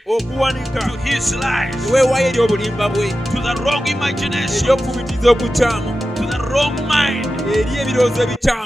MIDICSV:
0, 0, Header, 1, 5, 480
1, 0, Start_track
1, 0, Key_signature, -2, "major"
1, 0, Tempo, 612245
1, 153, Time_signature, 4, 2, 24, 8
1, 6560, End_track
2, 0, Start_track
2, 0, Title_t, "Synth arpeggio sound"
2, 0, Program_c, 0, 84
2, 4111, Note_on_c, 0, 57, 73
2, 4226, Note_off_c, 0, 57, 0
2, 4230, Note_on_c, 0, 60, 101
2, 4318, Note_off_c, 0, 60, 0
2, 4350, Note_on_c, 0, 63, 100
2, 4465, Note_off_c, 0, 63, 0
2, 4589, Note_on_c, 0, 57, 78
2, 4705, Note_off_c, 0, 57, 0
2, 4709, Note_on_c, 0, 60, 101
2, 4797, Note_off_c, 0, 60, 0
2, 4828, Note_on_c, 0, 63, 102
2, 4944, Note_off_c, 0, 63, 0
2, 5069, Note_on_c, 0, 57, 78
2, 5185, Note_off_c, 0, 57, 0
2, 5189, Note_on_c, 0, 60, 98
2, 5277, Note_off_c, 0, 60, 0
2, 5311, Note_on_c, 0, 63, 99
2, 5426, Note_off_c, 0, 63, 0
2, 5553, Note_on_c, 0, 57, 76
2, 5667, Note_off_c, 0, 57, 0
2, 5669, Note_on_c, 0, 60, 99
2, 5757, Note_off_c, 0, 60, 0
2, 5789, Note_on_c, 0, 63, 105
2, 5905, Note_off_c, 0, 63, 0
2, 6030, Note_on_c, 0, 57, 75
2, 6145, Note_off_c, 0, 57, 0
2, 6150, Note_on_c, 0, 60, 98
2, 6238, Note_off_c, 0, 60, 0
2, 6270, Note_on_c, 0, 63, 100
2, 6385, Note_off_c, 0, 63, 0
2, 6513, Note_on_c, 0, 57, 73
2, 6560, Note_off_c, 0, 57, 0
2, 6560, End_track
3, 0, Start_track
3, 0, Title_t, "Analog synth pad"
3, 0, Program_c, 1, 89
3, 152, Note_on_c, 1, 62, 72
3, 152, Note_on_c, 1, 65, 84
3, 153, Note_on_c, 1, 46, 77
3, 153, Note_on_c, 1, 50, 73
3, 154, Note_on_c, 1, 53, 72
3, 2053, Note_off_c, 1, 62, 0
3, 2072, Note_on_c, 1, 60, 73
3, 3961, Note_off_c, 1, 65, 0
3, 3962, Note_off_c, 1, 46, 0
3, 3962, Note_off_c, 1, 50, 0
3, 3973, Note_off_c, 1, 60, 0
3, 3991, Note_on_c, 1, 48, 80
3, 3992, Note_on_c, 1, 57, 74
3, 3992, Note_on_c, 1, 63, 71
3, 3992, Note_on_c, 1, 65, 88
3, 6560, Note_off_c, 1, 48, 0
3, 6560, Note_off_c, 1, 53, 0
3, 6560, Note_off_c, 1, 57, 0
3, 6560, Note_off_c, 1, 63, 0
3, 6560, Note_off_c, 1, 65, 0
3, 6560, End_track
4, 0, Start_track
4, 0, Title_t, "Analog synth bass"
4, 0, Program_c, 2, 38
4, 151, Note_on_c, 2, 34, 97
4, 255, Note_off_c, 2, 34, 0
4, 272, Note_on_c, 2, 34, 74
4, 375, Note_off_c, 2, 34, 0
4, 392, Note_on_c, 2, 34, 94
4, 495, Note_off_c, 2, 34, 0
4, 512, Note_on_c, 2, 34, 79
4, 615, Note_off_c, 2, 34, 0
4, 630, Note_on_c, 2, 34, 98
4, 734, Note_off_c, 2, 34, 0
4, 751, Note_on_c, 2, 34, 72
4, 854, Note_off_c, 2, 34, 0
4, 872, Note_on_c, 2, 46, 90
4, 975, Note_off_c, 2, 46, 0
4, 992, Note_on_c, 2, 34, 78
4, 1095, Note_off_c, 2, 34, 0
4, 1111, Note_on_c, 2, 34, 102
4, 1215, Note_off_c, 2, 34, 0
4, 1232, Note_on_c, 2, 34, 75
4, 1335, Note_off_c, 2, 34, 0
4, 1352, Note_on_c, 2, 34, 93
4, 1455, Note_off_c, 2, 34, 0
4, 1474, Note_on_c, 2, 34, 83
4, 1576, Note_off_c, 2, 34, 0
4, 1592, Note_on_c, 2, 34, 97
4, 1695, Note_off_c, 2, 34, 0
4, 1712, Note_on_c, 2, 41, 76
4, 1815, Note_off_c, 2, 41, 0
4, 1831, Note_on_c, 2, 34, 91
4, 1934, Note_off_c, 2, 34, 0
4, 1952, Note_on_c, 2, 34, 78
4, 2055, Note_off_c, 2, 34, 0
4, 2072, Note_on_c, 2, 34, 101
4, 2175, Note_off_c, 2, 34, 0
4, 2191, Note_on_c, 2, 34, 74
4, 2295, Note_off_c, 2, 34, 0
4, 2311, Note_on_c, 2, 34, 95
4, 2415, Note_off_c, 2, 34, 0
4, 2431, Note_on_c, 2, 34, 83
4, 2534, Note_off_c, 2, 34, 0
4, 2552, Note_on_c, 2, 34, 96
4, 2655, Note_off_c, 2, 34, 0
4, 2672, Note_on_c, 2, 34, 73
4, 2775, Note_off_c, 2, 34, 0
4, 2793, Note_on_c, 2, 34, 91
4, 2895, Note_off_c, 2, 34, 0
4, 2912, Note_on_c, 2, 46, 79
4, 3015, Note_off_c, 2, 46, 0
4, 3031, Note_on_c, 2, 43, 99
4, 3134, Note_off_c, 2, 43, 0
4, 3152, Note_on_c, 2, 43, 74
4, 3255, Note_off_c, 2, 43, 0
4, 3272, Note_on_c, 2, 43, 92
4, 3375, Note_off_c, 2, 43, 0
4, 3392, Note_on_c, 2, 43, 81
4, 3495, Note_off_c, 2, 43, 0
4, 3513, Note_on_c, 2, 34, 95
4, 3615, Note_off_c, 2, 34, 0
4, 3634, Note_on_c, 2, 34, 77
4, 3736, Note_off_c, 2, 34, 0
4, 3754, Note_on_c, 2, 34, 92
4, 3856, Note_off_c, 2, 34, 0
4, 3873, Note_on_c, 2, 34, 78
4, 3976, Note_off_c, 2, 34, 0
4, 3992, Note_on_c, 2, 33, 100
4, 4095, Note_off_c, 2, 33, 0
4, 4113, Note_on_c, 2, 33, 75
4, 4215, Note_off_c, 2, 33, 0
4, 4233, Note_on_c, 2, 33, 96
4, 4336, Note_off_c, 2, 33, 0
4, 4354, Note_on_c, 2, 33, 82
4, 4456, Note_off_c, 2, 33, 0
4, 4473, Note_on_c, 2, 33, 99
4, 4576, Note_off_c, 2, 33, 0
4, 4593, Note_on_c, 2, 33, 73
4, 4695, Note_off_c, 2, 33, 0
4, 4712, Note_on_c, 2, 45, 92
4, 4815, Note_off_c, 2, 45, 0
4, 4833, Note_on_c, 2, 33, 80
4, 4936, Note_off_c, 2, 33, 0
4, 4952, Note_on_c, 2, 33, 104
4, 5055, Note_off_c, 2, 33, 0
4, 5073, Note_on_c, 2, 33, 73
4, 5175, Note_off_c, 2, 33, 0
4, 5194, Note_on_c, 2, 33, 91
4, 5296, Note_off_c, 2, 33, 0
4, 5312, Note_on_c, 2, 33, 82
4, 5415, Note_off_c, 2, 33, 0
4, 5432, Note_on_c, 2, 33, 101
4, 5535, Note_off_c, 2, 33, 0
4, 5553, Note_on_c, 2, 41, 77
4, 5656, Note_off_c, 2, 41, 0
4, 5672, Note_on_c, 2, 33, 92
4, 5775, Note_off_c, 2, 33, 0
4, 5792, Note_on_c, 2, 33, 79
4, 5895, Note_off_c, 2, 33, 0
4, 5913, Note_on_c, 2, 33, 104
4, 6015, Note_off_c, 2, 33, 0
4, 6032, Note_on_c, 2, 33, 78
4, 6135, Note_off_c, 2, 33, 0
4, 6152, Note_on_c, 2, 33, 93
4, 6255, Note_off_c, 2, 33, 0
4, 6274, Note_on_c, 2, 33, 82
4, 6376, Note_off_c, 2, 33, 0
4, 6394, Note_on_c, 2, 33, 103
4, 6496, Note_off_c, 2, 33, 0
4, 6515, Note_on_c, 2, 33, 76
4, 6560, Note_off_c, 2, 33, 0
4, 6560, End_track
5, 0, Start_track
5, 0, Title_t, "Drums"
5, 153, Note_on_c, 9, 42, 92
5, 231, Note_off_c, 9, 42, 0
5, 393, Note_on_c, 9, 42, 67
5, 472, Note_off_c, 9, 42, 0
5, 513, Note_on_c, 9, 42, 67
5, 591, Note_off_c, 9, 42, 0
5, 634, Note_on_c, 9, 42, 95
5, 712, Note_off_c, 9, 42, 0
5, 873, Note_on_c, 9, 42, 65
5, 951, Note_off_c, 9, 42, 0
5, 992, Note_on_c, 9, 42, 66
5, 1070, Note_off_c, 9, 42, 0
5, 1113, Note_on_c, 9, 42, 94
5, 1191, Note_off_c, 9, 42, 0
5, 1353, Note_on_c, 9, 42, 65
5, 1432, Note_off_c, 9, 42, 0
5, 1473, Note_on_c, 9, 42, 63
5, 1551, Note_off_c, 9, 42, 0
5, 1593, Note_on_c, 9, 42, 97
5, 1671, Note_off_c, 9, 42, 0
5, 1833, Note_on_c, 9, 42, 66
5, 1911, Note_off_c, 9, 42, 0
5, 1952, Note_on_c, 9, 42, 66
5, 2030, Note_off_c, 9, 42, 0
5, 2072, Note_on_c, 9, 42, 92
5, 2150, Note_off_c, 9, 42, 0
5, 2313, Note_on_c, 9, 42, 68
5, 2391, Note_off_c, 9, 42, 0
5, 2433, Note_on_c, 9, 42, 69
5, 2511, Note_off_c, 9, 42, 0
5, 2553, Note_on_c, 9, 42, 95
5, 2631, Note_off_c, 9, 42, 0
5, 2794, Note_on_c, 9, 42, 64
5, 2873, Note_off_c, 9, 42, 0
5, 2914, Note_on_c, 9, 42, 67
5, 2992, Note_off_c, 9, 42, 0
5, 3033, Note_on_c, 9, 42, 94
5, 3111, Note_off_c, 9, 42, 0
5, 3272, Note_on_c, 9, 42, 68
5, 3351, Note_off_c, 9, 42, 0
5, 3392, Note_on_c, 9, 42, 65
5, 3471, Note_off_c, 9, 42, 0
5, 3510, Note_on_c, 9, 42, 92
5, 3589, Note_off_c, 9, 42, 0
5, 3751, Note_on_c, 9, 42, 69
5, 3829, Note_off_c, 9, 42, 0
5, 3870, Note_on_c, 9, 42, 65
5, 3949, Note_off_c, 9, 42, 0
5, 3991, Note_on_c, 9, 42, 91
5, 3992, Note_on_c, 9, 36, 127
5, 4069, Note_off_c, 9, 42, 0
5, 4070, Note_off_c, 9, 36, 0
5, 4230, Note_on_c, 9, 42, 66
5, 4309, Note_off_c, 9, 42, 0
5, 4351, Note_on_c, 9, 42, 66
5, 4430, Note_off_c, 9, 42, 0
5, 4471, Note_on_c, 9, 42, 92
5, 4550, Note_off_c, 9, 42, 0
5, 4712, Note_on_c, 9, 42, 65
5, 4790, Note_off_c, 9, 42, 0
5, 4832, Note_on_c, 9, 42, 66
5, 4911, Note_off_c, 9, 42, 0
5, 4952, Note_on_c, 9, 36, 117
5, 4952, Note_on_c, 9, 42, 94
5, 5030, Note_off_c, 9, 42, 0
5, 5031, Note_off_c, 9, 36, 0
5, 5192, Note_on_c, 9, 42, 66
5, 5271, Note_off_c, 9, 42, 0
5, 5312, Note_on_c, 9, 42, 63
5, 5390, Note_off_c, 9, 42, 0
5, 5432, Note_on_c, 9, 42, 93
5, 5510, Note_off_c, 9, 42, 0
5, 5673, Note_on_c, 9, 42, 68
5, 5752, Note_off_c, 9, 42, 0
5, 5793, Note_on_c, 9, 42, 65
5, 5871, Note_off_c, 9, 42, 0
5, 5913, Note_on_c, 9, 36, 123
5, 5913, Note_on_c, 9, 42, 87
5, 5991, Note_off_c, 9, 36, 0
5, 5992, Note_off_c, 9, 42, 0
5, 6153, Note_on_c, 9, 42, 63
5, 6232, Note_off_c, 9, 42, 0
5, 6273, Note_on_c, 9, 42, 66
5, 6351, Note_off_c, 9, 42, 0
5, 6392, Note_on_c, 9, 42, 90
5, 6471, Note_off_c, 9, 42, 0
5, 6560, End_track
0, 0, End_of_file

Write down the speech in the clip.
okuwanika. to his lies, ne weewaayo eri obulimba bwe. To the wrong imagination, eri okukyamu to the wrong mind. eri ebirowoozo ebikyamu